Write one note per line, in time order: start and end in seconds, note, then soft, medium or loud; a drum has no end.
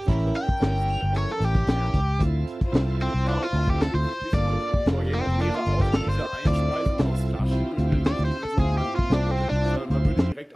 0.06 0.30 A1 loud
0.06 0.48 C#4 medium
0.06 0.28 C#4 medium
0.06 0.48 E4 medium
0.06 0.34 E4 medium
0.06 0.28 G4 medium
0.06 0.48 G4 medium
0.06 0.48 A#4 loud
0.06 0.28 A#4 medium
0.06 kick loud
0.06 closed hi-hat medium
0.34 1.13 G5 medium
0.34 closed hi-hat medium
0.49 0.75 C#4 medium
0.49 0.75 G4 medium
0.49 0.76 A#4 medium
0.49 kick medium
0.60 0.96 G1 loud
0.60 1.01 C#4 medium
0.60 1.01 E4 medium
0.60 1.01 G4 medium
0.60 1.02 A#4 medium
0.60 snare loud
0.60 closed hi-hat medium
0.76 closed hi-hat soft
0.88 closed hi-hat medium
1.01 1.24 G1 medium
1.01 1.54 C#4 medium
1.01 1.55 G4 medium
1.01 1.55 A#4 medium
1.12 1.34 C#4 medium
1.12 1.34 E4 medium
1.12 1.34 G4 medium
1.12 1.34 A4 medium
1.12 closed hi-hat medium
1.18 1.30 C#5 medium
1.29 1.45 A4 medium
1.29 closed hi-hat soft
1.39 1.63 A1 medium
1.39 2.00 C#4 medium
1.39 2.00 E4 medium
1.39 2.00 G4 medium
1.39 2.00 A#4 medium
1.39 closed hi-hat medium
1.45 1.68 G4 medium
1.55 kick medium
1.55 closed hi-hat soft
1.67 1.91 A#1 medium
1.67 2.20 G4 medium
1.67 snare loud
1.67 closed hi-hat medium
1.94 2.18 C#2 medium
1.94 kick medium
1.94 closed hi-hat medium
2.19 2.43 D2 loud
2.19 2.60 C4 medium
2.19 2.60 E4 medium
2.19 2.41 E4 medium
2.19 2.60 F4 medium
2.19 2.41 F4 medium
2.19 2.61 A4 medium
2.19 2.42 C5 medium
2.19 kick loud
2.19 closed hi-hat medium
2.47 closed hi-hat medium
2.61 2.89 E4 medium
2.61 2.89 F4 medium
2.61 2.89 C5 loud
2.61 kick medium
2.61 closed hi-hat soft
2.72 3.07 C2 loud
2.72 3.13 C4 loud
2.72 3.13 E4 medium
2.72 3.14 F4 medium
2.72 3.14 A4 medium
2.72 snare loud
2.72 closed hi-hat medium
2.88 closed hi-hat soft
3.00 3.27 C4 loud
3.00 closed hi-hat medium
3.14 3.37 C2 medium
3.14 3.68 E4 medium
3.14 3.68 F4 medium
3.14 3.68 C5 medium
3.26 3.47 C4 medium
3.26 3.43 D4 medium
3.26 3.47 E4 medium
3.26 3.47 F4 medium
3.26 3.47 A4 medium
3.26 closed hi-hat medium
3.43 3.67 F4 medium
3.53 3.87 D2 medium
3.53 4.13 C4 medium
3.53 4.13 E4 medium
3.53 4.13 F4 medium
3.53 4.14 A4 medium
3.53 closed hi-hat medium
3.68 3.81 G4 medium
3.68 kick medium
3.80 3.94 A4 medium
3.80 snare loud
3.80 closed hi-hat medium
3.94 4.04 D2 medium
3.94 4.32 C5 medium
3.94 closed hi-hat soft
4.07 closed hi-hat medium
4.21 muted fingered electric bass stroke soft
4.21 closed hi-hat soft
4.33 4.56 G1 loud
4.33 4.73 A#3 medium
4.33 4.54 A#3 medium
4.33 4.74 D4 medium
4.33 4.74 F4 medium
4.33 4.54 F4 medium
4.33 4.74 A4 medium
4.33 4.54 A4 medium
4.33 4.85 D5 loud
4.33 kick loud
4.33 closed hi-hat medium
4.47 closed hi-hat soft
4.60 closed hi-hat medium
4.73 5.00 A#3 medium
4.73 5.00 F4 medium
4.73 5.01 G4 medium
4.73 kick medium
4.86 5.20 F1 medium
4.86 5.27 A#3 medium
4.86 5.27 D4 medium
4.86 5.27 F4 medium
4.86 5.27 A4 medium
4.86 snare loud
4.86 closed hi-hat medium
5.13 5.39 C4 medium
5.13 closed hi-hat medium
5.27 5.49 F1 medium
5.27 5.81 A#3 medium
5.27 5.81 F4 medium
5.27 5.81 A4 medium
5.40 5.60 A#3 medium
5.40 5.60 D4 medium
5.40 5.54 D4 medium
5.40 5.60 F4 medium
5.40 5.60 A4 medium
5.40 closed hi-hat medium
5.55 5.80 F4 medium
5.66 6.00 G1 medium
5.66 6.26 A#3 medium
5.66 6.26 D4 medium
5.66 6.26 F4 medium
5.66 6.27 A4 medium
5.66 closed hi-hat medium
5.80 5.93 G4 medium
5.80 kick medium
5.80 closed hi-hat soft
5.92 6.08 A4 medium
5.92 snare loud
5.92 closed hi-hat medium
6.06 6.17 G1 medium
6.06 6.46 C5 medium
6.06 closed hi-hat soft
6.19 closed hi-hat medium
6.33 muted fingered electric bass stroke soft
6.45 6.68 D2 loud
6.45 6.86 C4 medium
6.45 6.66 C4 medium
6.45 6.86 E4 medium
6.45 6.66 E4 medium
6.45 6.86 F4 medium
6.45 6.66 F4 medium
6.45 6.86 A4 medium
6.45 6.98 D5 loud
6.45 kick loud
6.45 closed hi-hat medium
6.72 closed hi-hat medium
6.86 7.13 C4 medium
6.86 7.13 E4 medium
6.86 7.13 F4 medium
6.86 kick medium
6.86 closed hi-hat soft
6.97 7.33 C2 loud
6.97 7.39 C4 medium
6.97 7.39 E4 medium
6.97 7.39 F4 medium
6.97 7.39 A4 medium
6.97 snare loud
6.97 closed hi-hat medium
7.13 snare soft
7.13 closed hi-hat soft
7.25 closed hi-hat medium
7.38 7.62 C2 medium
7.38 7.92 C4 medium
7.38 7.93 E4 medium
7.38 7.93 F4 loud
7.51 7.72 C4 medium
7.51 7.72 E4 medium
7.51 7.72 F4 medium
7.51 7.72 G4 medium
7.51 closed hi-hat medium
7.77 8.12 D2 medium
7.77 8.38 C4 medium
7.77 8.38 E4 medium
7.77 8.38 F4 medium
7.77 8.38 G4 medium
7.77 closed hi-hat medium
7.92 kick medium
8.05 8.23 D5 medium
8.05 snare loud
8.05 closed hi-hat medium
8.19 8.30 D2 medium
8.19 closed hi-hat soft
8.25 8.41 C5 medium
8.31 closed hi-hat medium
8.43 8.59 A4 medium
8.43 muted fingered electric bass stroke soft
8.43 closed hi-hat soft
8.57 8.80 D2 loud
8.57 8.98 C4 medium
8.57 8.78 C4 medium
8.57 8.98 E4 medium
8.57 8.79 E4 medium
8.57 8.99 F4 medium
8.57 8.79 F4 medium
8.57 8.76 G#4 medium
8.57 8.99 C5 medium
8.57 kick loud
8.57 closed hi-hat medium
8.72 closed hi-hat soft
8.77 8.94 G4 medium
8.84 closed hi-hat medium
8.95 9.25 C4 medium
8.95 9.25 E4 medium
8.95 9.12 F4 medium
8.95 9.25 F4 medium
8.95 kick medium
9.10 9.45 C2 loud
9.10 9.51 C4 medium
9.10 9.31 D4 medium
9.10 9.51 E4 medium
9.10 9.51 F4 medium
9.10 9.52 C5 medium
9.10 snare loud
9.10 closed hi-hat medium
9.27 snare soft
9.31 9.47 C4 medium
9.37 open hi-hat medium
9.49 9.74 C2 medium
9.49 10.05 C4 medium
9.49 9.74 D4 loud
9.49 10.05 E4 medium
9.49 10.05 F4 medium
9.64 9.85 C4 medium
9.64 9.85 E4 medium
9.64 9.85 F4 medium
9.64 9.85 C5 medium
9.64 closed hi-hat medium
9.90 10.13 D2 medium
9.90 10.32 C4 medium
9.90 10.32 E4 medium
9.90 10.32 F4 medium
9.90 10.32 C5 medium
9.90 closed hi-hat medium
10.05 kick medium
10.05 closed hi-hat soft
10.17 10.32 F2 medium
10.17 snare loud
10.17 closed hi-hat medium